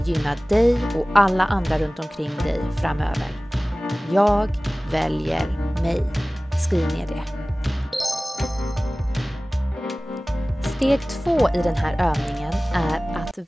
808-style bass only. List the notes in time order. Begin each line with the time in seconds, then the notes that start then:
Already playing: G1
0.52 A#1
0.90 D1
1.65 G1
2.40 G1
3.53 A#1
4.28 G1
5.39 C2
6.52 D#2
6.90 G1
7.65 C2
8.40 G#1
9.52 C2
10.28 G#1
11.40 G1
12.52 A#1
12.90 D1